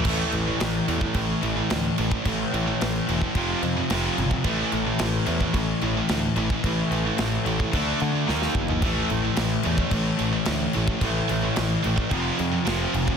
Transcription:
<<
  \new Staff \with { instrumentName = "Overdriven electric guitar" } { \clef bass \time 4/4 \key a \minor \tempo 4 = 109 <a, e a>1 | <a, e a>2 <f, c f>4 <f, c f>4 | <a, e a>1 | <a, e a>2 <d a d'>4 <dis ais dis'>4 |
<a, e a>1 | <a, e a>2 <f, c f>4 <f, c f>4 | }
  \new Staff \with { instrumentName = "Distorted electric guitar" } { \clef bass \time 4/4 \key a \minor <a, e a>8 <a, e>16 <a, e>16 <a, e>8 <a, e>16 <a, e>16 <a, e>8 <a, e>16 <a, e>16 <a, e>8 <a, e>16 <a, e>16 | <a, e>8 <a, e>16 <a, e>16 <a, e>8 <a, e>16 <a, e>16 <f, c f>8 <f, c>16 <f, c>16 <f, c f>8 <f, c>16 <f, c>16 | <a, e a>8 <a, e>16 <a, e>16 <a, e>8 <a, e>16 <a, e>16 <a, e>8 <a, e>16 <a, e>16 <a, e>8 <a, e>16 <a, e>16 | <a, e>8 <a, e>16 <a, e>16 <a, e>8 <a, e>16 <a, e>16 <d a d'>8 <d a>16 <d a>16 <dis ais dis'>8 <dis ais>16 <dis ais>16 |
<a, e a>8 <a, e>16 <a, e>16 <a, e>8 <a, e>16 <a, e>16 <a, e>8 <a, e>16 <a, e>16 <a, e>8 <a, e>16 <a, e>16 | <a, e>8 <a, e>16 <a, e>16 <a, e>8 <a, e>16 <a, e>16 <f, c f>8 <f, c>16 <f, c>16 <f, c f>8 <f, c>16 <f, c>16 | }
  \new Staff \with { instrumentName = "Distorted electric guitar" } { \clef bass \time 4/4 \key a \minor <a, e a>8 <a, e>16 <a, e>16 <a, e>8 <a, e>16 <a, e>16 <a, e>8 <a, e>16 <a, e>16 <a, e>8 <a, e>16 <a, e>16 | <a, e>8 <a, e>16 <a, e>16 <a, e>8 <a, e>16 <a, e>16 <f, c f>8 <f, c>16 <f, c>16 <f, c f>8 <f, c>16 <f, c>16 | <a, e a>8 <a, e>16 <a, e>16 <a, e>8 <a, e>16 <a, e>16 <a, e>8 <a, e>16 <a, e>16 <a, e>8 <a, e>16 <a, e>16 | <a, e>8 <a, e>16 <a, e>16 <a, e>8 <a, e>16 <a, e>16 <d a d'>8 <d a>16 <d a>16 <dis ais dis'>8 <dis ais>16 <dis ais>16 |
<a, e a>8 <a, e>16 <a, e>16 <a, e>8 <a, e>16 <a, e>16 <a, e>8 <a, e>16 <a, e>16 <a, e>8 <a, e>16 <a, e>16 | <a, e>8 <a, e>16 <a, e>16 <a, e>8 <a, e>16 <a, e>16 <f, c f>8 <f, c>16 <f, c>16 <f, c f>8 <f, c>16 <f, c>16 | }
  \new Staff \with { instrumentName = "Picked electric bass" } { \clef bass \time 4/4 \key a \minor a,,8 a,,8 a,,8 e,8 a,,8 a,,8 d,8 a,,8 | a,,8 a,,8 a,,8 e,,8 f,,8 f,8 f,,8 g,,8 | a,,8 a,,8 a,,8 e,8 a,,8 a,,8 d,8 a,,8 | a,,8 a,,8 a,,8 a,,8 d,8 d8 dis,8 g,,8 |
a,,8 a,,8 a,,8 e,8 a,,8 a,,8 d,8 a,,8 | a,,8 a,,8 a,,8 a,,8 f,,8 f,8 f,,8 f,,8 | }
  \new DrumStaff \with { instrumentName = "Drums" } \drummode { \time 4/4 <cymc bd>8 cymc8 <cymc sn>8 cymc16 bd16 <cymc bd>8 cymc8 <cymc sn>8 cymc16 bd16 | <cymc bd>8 cymc8 <cymc sn>8 cymc16 bd16 <cymc bd>8 cymc8 <cymc sn>8 cymc16 bd16 | <cymc bd>8 cymc8 <cymc sn>8 cymc16 bd16 <cymc bd>8 cymc8 <cymc sn>8 cymc16 bd16 | <cymc bd>8 cymc8 <cymc sn>8 cymc16 bd16 <cymc bd>8 cymc8 sn16 sn16 bd16 tomfh16 |
<cymc bd>8 cymc8 <cymc sn>8 cymc16 bd16 <cymc bd>8 cymc8 <cymc sn>8 cymc16 bd16 | <cymc bd>8 cymc8 <cymc sn>8 cymc16 bd16 <cymc bd>8 cymc8 <cymc sn>8 cymc16 bd16 | }
>>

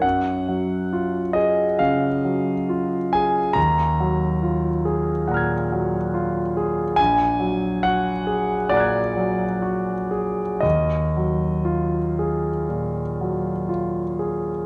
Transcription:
<<
  \new Staff \with { instrumentName = "Grand piano" } { \time 4/4 \key ees \minor \tempo 4 = 68 << { r1 | r2 <ges'' bes'' f''' aes'''>2 | r2 <fis'' bes'' fis''' aes'''>2 | r1 | } \\ { ges''4. ees''8 f''4. aes''8 | bes''2~ bes''8 r4. | aes''4 fis''4 d''2 | ees''2. r4 | } >> }
  \new Staff \with { instrumentName = "Grand piano" } { \time 4/4 \key ees \minor ges,8 ges8 f'8 aes'8 des8 ges8 f'8 aes'8 | ees,8 ges8 f'8 aes'8 bes,8 ges8 f'8 aes'8 | bes,,8 fis8 fis'8 aes'8 bes,8 fis8 fis'8 aes'8 | ees,8 ges8 f'8 aes'8 bes,8 ges8 f'8 aes'8 | }
>>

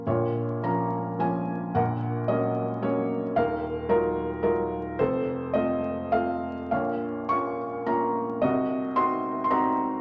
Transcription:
<<
  \new Staff \with { instrumentName = "Felt piano" } { \time 3/4 \key bes \minor \tempo 4 = 108 << { des''4 bes''4 aes''4 | ges''4 ees''4 des''8. r16 | f''4 bes'4 bes'4 | c''4 ees''4 f''8. r16 |
f''4 des'''4 bes''4 | ees''4 c'''8.~ c'''32 c'''32 bes''4 | } \\ { f'4. r4. | bes'4. r4. | bes'4. r4. | a'4. r4. |
des''4. r4. | ges'4. r4. | } >> }
  \new Staff \with { instrumentName = "Felt piano" } { \time 3/4 \key bes \minor <bes,, bes,>4 <f bes des'>4 <f bes des'>4 | <bes,, bes,>4 <ges bes des'>4 <ges bes des'>4 | <ees,, ees,>4 <ges ees' f'>4 <ges ees' f'>4 | <f,, f,>4 <a c' f'>4 <a c' f'>4 |
<bes,, bes,>4 <bes des' f'>4 <bes des' f'>4 | <c, c>4 <c' ees' ges'>4 <c' ees' ges'>4 | }
>>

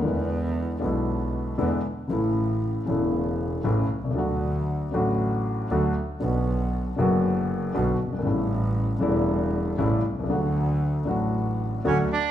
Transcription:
<<
  \new Staff \with { instrumentName = "Bandoneon" } { \time 4/4 \key d \major \tempo 4 = 117 r1 | r1 | r1 | r1 |
r1 | r2. cis'8 d'8 | }
  \new Staff \with { instrumentName = "Grand piano" } { \clef bass \time 4/4 \key d \major <e, d e gis b e'>4. <b,, b, d gis b e'>4. <e, d e gis b e'>8 r8 | <a,, a, cis e a e'>4. <e,, e, cis e a e'>4. <a,, a, cis e a e'>8 r32 b,,32 c,32 cis,32 | <d, d fis a fis'>4. <a,, a, d fis a fis'>4. <d, d fis a fis'>8 r8 | <b,, b, d fis b fis'>4. <fis,, fis, d fis b fis'>4. <b,, b, d fis b fis'>8 r32 fis,,32 g,,32 gis,,32 |
<a,, a, cis g a e'>4. <e,, e, cis g a e'>4. <a,, a, cis g a e'>8 r32 b,,32 c,32 cis,32 | <d, d fis a fis'>4. <a,, a, d fis a fis'>4. <d, d fis a fis'>8 r8 | }
  \new Staff \with { instrumentName = "Double bass" } { \clef bass \time 4/4 \key d \major e,4. b,,4. e,8 r8 | a,,4. e,,4. a,,8 c,8 | d,4. a,,4. d,8 r8 | b,,4. fis,,4. b,,8 g,,8 |
a,,4. e,,4. a,,8 c,8 | d,4. a,,4. d,8 r8 | }
>>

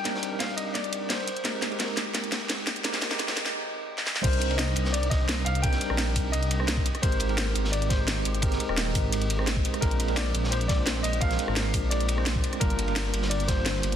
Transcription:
<<
  \new Staff \with { instrumentName = "Grand piano" } { \time 4/4 \key c \minor \tempo 4 = 172 g''4 f''8 ees''8 d''4 c''4~ | c''8 r2. r8 | r1 | c''4 ees''4 d''8 ees''4 f''8 |
g''4. r8 ees''2 | c''2 d''8 c''4.~ | c''8 r2. r8 | bes'4 d''4 c''8 d''4 ees''8 |
f''4. r8 d''2 | bes'2 d''8 c''4. | }
  \new Staff \with { instrumentName = "Tine electric piano" } { \time 4/4 \key c \minor <g c' d' ees' bes'>8. <g c' d' ees' bes'>16 r2. | <aes c' ees' g' bes'>8. <aes c' ees' g' bes'>16 r2. | <aes c' ees' g' bes'>8. <aes c' ees' g' bes'>16 r2. | <g c' d' ees' bes'>8. <g c' d' ees' bes'>16 r4. r16 <g c' d' ees' c''>4~ <g c' d' ees' c''>16 |
<g c' d' ees' bes'>8. <g c' d' ees' bes'>16 r4. r16 <g c' d' ees' c''>8. r8 | <aes c' ees' g' bes'>8. <aes c' ees' g' bes'>16 r4. r16 <aes c' ees' g' c''>4~ <aes c' ees' g' c''>16 | <aes c' ees' g' bes'>8. <aes c' ees' g' bes'>16 r4. r16 <aes c' ees' g' c''>4~ <aes c' ees' g' c''>16 | <aes c' d' f' bes'>8. <aes c' d' f' bes'>16 r4. r16 <aes c' d' f' c''>4~ <aes c' d' f' c''>16 |
<aes c' d' f' bes'>8. <aes c' d' f' bes'>16 r4. r16 <aes c' d' f' c''>4~ <aes c' d' f' c''>16 | <g bes d' f' bes'>8. <g bes d' f' bes'>16 r4. r16 <g bes d' f' c''>4~ <g bes d' f' c''>16 | }
  \new Staff \with { instrumentName = "Detuned saw bass" } { \clef bass \time 4/4 \key c \minor c,8 r16 bes,,8. c,2 r8 | aes,,4. aes,,2 aes,,8~ | aes,,8 r2. r8 | c,4. c,2 c,8~ |
c,8 r16 bes,,8. c,2 r8 | aes,,4. aes,,2 aes,,8~ | aes,,8 r16 ees,,8. aes,,2 r8 | bes,,4. bes,,2 bes,,8~ |
bes,,8 r16 aes,,8. bes,,2 r8 | g,,4. g,,2 g,,8 | }
  \new DrumStaff \with { instrumentName = "Drums" } \drummode { \time 4/4 <hh cymr sn>16 sn16 <hh cymr>8 <hh cymr sn>8 <hh cymr>8 <hh cymr sn>16 hh16 <hh cymr>8 <hh cymr sn>8 <hh cymr>16 hh16 | <hh cymr sn>8 <hh cymr sn>16 cymr16 <hh cymr sn>8 <hh cymr sn>8 <hh cymr sn>16 hh16 <hh cymr sn>8 <hh cymr sn>8 <hh cymr sn>16 hh16 | <hh cymr sn>16 <hh sn>16 <hh cymr sn>16 sn16 <hh cymr sn>16 <cymr sn>16 <hh sn>16 <cymr sn>16 r4 r16 sn16 sn16 sn16 | <cymc hh bd cymr>16 hh16 <hh cymr>16 cymr16 <hh cymr sn>8 <hh cymr>16 sn16 <hh cymr>16 hh16 <hh bd cymr sn>8 <hh cymr sn>8 <hh cymr>16 hh16 |
<hh bd cymr>16 <hh sn>16 <hh cymr>16 ss16 <hh cymr sn>8 <hho bd cymr>8 <hh cymr>16 hh16 <hh cymr>16 ss16 <hh cymr sn>16 bd16 <hh cymr>16 <hh ss>16 | <hh bd cymr>16 hh16 <hh cymr>16 cymr16 <hh cymr sn>8 <hh cymr>16 sn16 <hh cymr>16 hh16 <hh bd cymr sn>8 <hh cymr sn>8 <hh cymr>16 hh16 | <hh bd cymr>16 <hh sn>16 <hh cymr>16 ss16 <hh cymr sn>16 ss16 <hho bd cymr>8 <hh cymr>16 hh16 <hh cymr>16 ss16 <hh cymr sn>16 bd16 <hh cymr>16 <hh ss>16 | <hh bd cymr>16 hh16 <hh cymr>16 cymr16 <hh cymr sn>8 <hh cymr>16 sn16 <hh cymr>16 hh16 <hh bd cymr sn>8 <hh cymr sn>8 <hh cymr>16 hh16 |
<hh bd cymr>16 <hh sn>16 <hh cymr>16 ss16 <hh cymr sn>8 <hho bd cymr>8 <hh cymr>16 hh16 <hh cymr>16 ss16 <hh cymr sn>16 bd16 <hh cymr>16 <hh ss>16 | <hh bd cymr>16 hh16 <hh cymr>16 cymr16 <hh cymr sn>8 <hh cymr>16 sn16 <hh cymr>16 hh16 <hh bd cymr sn>8 <hh cymr sn>8 <hh cymr>8 | }
>>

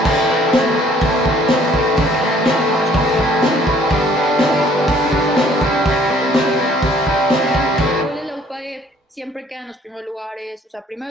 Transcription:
<<
  \new Staff \with { instrumentName = "Overdriven electric guitar" } { \time 4/4 \key a \minor \tempo 4 = 124 <a, e a c' e'>8 <a, e a c' e'>8 <a, e a c' e'>8 <a, e a c' e'>8 <a, e a c' e'>8 <a, e a c' e'>8 <a, e a c' e'>8 <a, e a c' e'>8 | <a, e a c' e'>8 <a, e a c' e'>8 <a, e a c' e'>8 <a, e a c' e'>8 <a, e a c' e'>8 <a, e a c' e'>8 <a, e a c' e'>8 <a, e a c' e'>8 | <g, d g b d'>8 <g, d g b d'>8 <g, d g b d'>8 <g, d g b d'>8 <g, d g b d'>8 <g, d g b d'>8 <g, d g b d'>8 <c g c' e'>8 | <c g c' e'>8 <c g c' e'>8 <c g c' e'>8 <c g c' e'>8 <c g c' e'>8 <c g c' e'>8 <c g c' e'>8 <c g c' e'>8 |
<a, e a c' e'>8 r2. r8 | }
  \new DrumStaff \with { instrumentName = "Drums" } \drummode { \time 4/4 <cymc bd>4 <hho sn>4 <hho bd>8 bd8 <hho sn>8 bd8 | <hho bd>4 <hho sn>4 <hho bd>8 bd8 <hho sn>8 bd8 | <hho bd>4 <hho sn>4 <hho bd>8 bd8 <hho sn>8 bd8 | <hho bd>4 <hho sn>4 <hho bd>8 bd8 <hho sn>8 bd8 |
<cymc bd>4 r4 r4 r4 | }
>>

